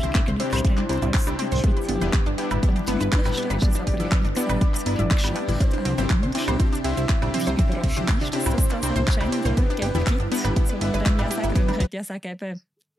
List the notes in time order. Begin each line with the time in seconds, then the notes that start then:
Already playing: C3 C4 D4 E4 E5
0.03 C2 C4 D4 E4 G4 C5 C6, closed hi-hat, high conga, shaker
0.15 C4 C5, kick, clap, closed hi-hat, shaker
0.28 C2 C5 C6, closed hi-hat, high conga, shaker
0.40 C4 D4 E4 G4 C5, open hi-hat
0.52 C2 C5 C6, closed hi-hat, low conga, high woodblock, shaker
0.65 C4 D4 E4 G4 C5, kick, closed hi-hat, shaker
0.77 D4 D5, clap, closed hi-hat, shaker
0.89 C2 C4 D4 E4 G4 C5 G5, open hi-hat, high woodblock
1.02 C2 E4 E5, closed hi-hat, low conga, shaker
1.14 C4 C5, kick, clap, closed hi-hat, shaker
1.27 C2 C4 D4 E4 G4 D5, closed hi-hat, high woodblock, shaker
1.39 C4 C5, open hi-hat
1.52 C2 C5 C6, open hi-hat, low conga, shaker
1.64 G3 B3 D4 E4 G4 B4, kick, closed hi-hat, shaker
1.77 B4 B5, closed hi-hat, shaker
1.89 G1 B3 B4, open hi-hat
2.00 E1 B3 D4 E4 G4 B4 B5, closed hi-hat, high conga, shaker
2.13 B3 B4, kick, clap, closed hi-hat, shaker
2.26 G1 D4 D5, closed hi-hat, high conga, shaker
2.38 B3 D4 E4 G4 G5, open hi-hat
2.51 G1 E4 E5, closed hi-hat, low conga, high woodblock, shaker
2.63 B3 D4 E4 G4 B4, kick, closed hi-hat, shaker
2.76 D4 D5, closed hi-hat, shaker
2.88 G1 B3 D4 E4 B4, open hi-hat
3.01 G1 B4 B5, closed hi-hat, shaker
3.12 B3 B4, kick, clap, closed hi-hat, shaker
3.25 G1 B3 D4 E4 G4 B4 B5, closed hi-hat, low conga, high woodblock, shaker
3.37 B3 B4, open hi-hat
3.50 G1 B4 B5, closed hi-hat, high woodblock, shaker
3.62 B3 D4 E4 G4 B4 D5, kick, closed hi-hat, shaker
3.75 D4 D5, closed hi-hat, high conga, shaker
3.87 G1 G4 G5, kick, open hi-hat
4.00 G1 B3 D4 E4 G4 E5, closed hi-hat, high conga, shaker
4.12 B3 B4, kick, clap, closed hi-hat, shaker
4.25 G1 D4 D5, closed hi-hat, high conga, shaker
4.36 B3 D4 E4 G4 B4 D5, open hi-hat
4.49 G1 B4 B5, closed hi-hat, low conga, high woodblock, shaker
4.61 B3 D4 E4 G4 B4, kick, closed hi-hat, shaker
4.74 B4 B5, clap, closed hi-hat, shaker
4.86 G1 B3 D4 E4 B4, open hi-hat, high woodblock
4.99 G1 E4 E5, closed hi-hat, low conga, shaker
5.11 E4 E5, kick, clap, closed hi-hat, shaker
5.24 G1 B3 D4 E4 G4 B4, closed hi-hat, high woodblock, shaker
5.36 B3 B4, open hi-hat
5.48 G1 E4 E5, open hi-hat, low conga, shaker
5.60 C3 C4 D4 E4 G4 C5, kick, closed hi-hat, ride, shaker
5.73 D4 D5, closed hi-hat, shaker
5.85 C2 C4 C5, open hi-hat, ride
5.98 G1 C4 D4 E4 G4 C5 C6, closed hi-hat, high conga, shaker
6.10 C4 C5, kick, clap, closed hi-hat, ride, shaker
6.23 C2 C5 C6, closed hi-hat, high conga, shaker
6.35 C4 D4 E4 G4 C5, open hi-hat, ride
6.48 C2 C5 C6, closed hi-hat, low conga, high woodblock, shaker
6.60 C4 D4 E4 G4 C5, kick, closed hi-hat, ride, shaker
6.72 D4 D5, closed hi-hat, shaker
6.84 C2 C4 D4 E4 G4 C5 E5 G5, open hi-hat, ride
6.97 C2 E4 E5, closed hi-hat, shaker
7.09 C4 C5, kick, clap, closed hi-hat, ride, shaker
7.22 C2 C4 D4 E4 G4 D5, closed hi-hat, low conga, high woodblock, shaker
7.34 C4 C5, open hi-hat, ride
7.47 C2 C5 C6, closed hi-hat, high woodblock, shaker
7.59 C4 D4 E4 G4 C5 E5, kick, closed hi-hat, ride, shaker
7.72 C5 C6, closed hi-hat, shaker
7.84 C2 C4 C5, kick, open hi-hat, ride
7.96 C2 C4 D4 E4 G4 C5 C6, closed hi-hat, high conga, shaker
8.08 C4 C5, kick, clap, closed hi-hat, ride, shaker
8.21 C2 D4 D5, closed hi-hat, high conga, shaker
8.33 C4 D4 E4 G4 C5 G5, open hi-hat, ride
8.46 C2 E4 E5, closed hi-hat, low conga, high woodblock, shaker
8.58 C4 D4 E4 G4 C5, kick, closed hi-hat, ride, shaker
8.71 D4 D5, clap, closed hi-hat, shaker
8.83 C2 C4 D4 E4 C5, open hi-hat, ride, high woodblock
8.96 C2 C5 C6, closed hi-hat, low conga, shaker
9.07 C4 C5, kick, clap, closed hi-hat, ride, shaker
9.20 C2 C4 D4 E4 G4 C5 C6, closed hi-hat, high woodblock, shaker
9.32 C4 C5, open hi-hat, ride
9.45 C2 C5 C6, open hi-hat, low conga, shaker
9.57 G3 B3 D4 E4 G4 B4, kick, closed hi-hat, ride, shaker
9.70 D4 D5, closed hi-hat, shaker
9.82 G1 G4 G5, open hi-hat, ride
9.94 E1 B3 D4 E4 G4 E5, closed hi-hat, high conga, shaker
10.07 B3 B4, kick, clap, closed hi-hat, ride, shaker
10.19 G1 D4 D5, closed hi-hat, high conga, shaker
10.31 B3 D4 E4 G4 B4, open hi-hat, ride
10.44 G1 B4 B5, closed hi-hat, low conga, high woodblock, shaker
10.56 B3 D4 E4 G4 B4, kick, closed hi-hat, ride, shaker
10.69 B4 B5, closed hi-hat, shaker
10.81 G1 B3 D4 E4 B4 E5, open hi-hat, ride
10.94 G1 B4 B5, closed hi-hat, shaker
11.06 B3 B4, kick, clap, closed hi-hat, ride, shaker
11.19 G1 B3 D4 E4 G4 D5, closed hi-hat, low conga, high woodblock, shaker
11.31 G4 G5, open hi-hat, ride
11.43 G1 E4 E5, closed hi-hat, high woodblock, shaker
11.55 B3 D4 E4 G4 B4, kick, closed hi-hat, ride, shaker
11.68 D4 D5, closed hi-hat, high conga, high woodblock, shaker
11.80 G1 B3 B4, kick, open hi-hat, ride